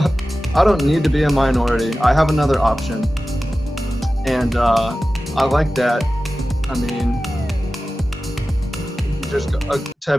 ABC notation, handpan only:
X:1
M:4/4
L:1/16
Q:"Swing 16ths" 1/4=121
K:Gm
V:1 name="Handpan" clef=bass
z4 z G, F, z4 z D, D G, z | D, z D, C D, z G, z D, z C B, z D B, B, | z4 z G, F, z F, z3 D, D G, z | D, z D, C D, z G, z D, z G, G, z F G, G, |
z4 z G, F, z F, z3 D, D G, z |]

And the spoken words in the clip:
I don't need to be a minority. I have another option. And uh, I like that. I mean, you just uh, to